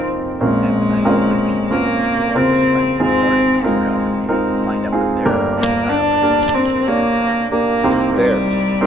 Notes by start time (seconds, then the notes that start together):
Already playing: C4 D#4 F4 G4 G#4 A#4
0.41 A#1 A#2 G#3 C4 C#4 F4 A#4
1.05 C4 C#4 F4 A#4
1.70 A#3 C4 C#4 F4 A#4
2.35 C#3 C4 F4 A#4
3.00 G#1 G#2 C4 D#4 F4 G#4
3.64 G#3 C4 D#4 F4 A#4
4.28 G#3 C4 D#4 F4 A#4
4.93 C4 D#4 F4 G#4
5.25 G1 G2 A#3 D4 G4 A#4
5.59 A#3
5.89 D4
6.23 A#3 D4 G4 A#4
6.55 C4
6.87 A#3 D4 G4 C#5
7.52 A#3 D4 G4 A#4
7.84 C2 C3 C4 D#4 G4 A#4
8.17 G3
8.81 C4 D#4 G4 A#4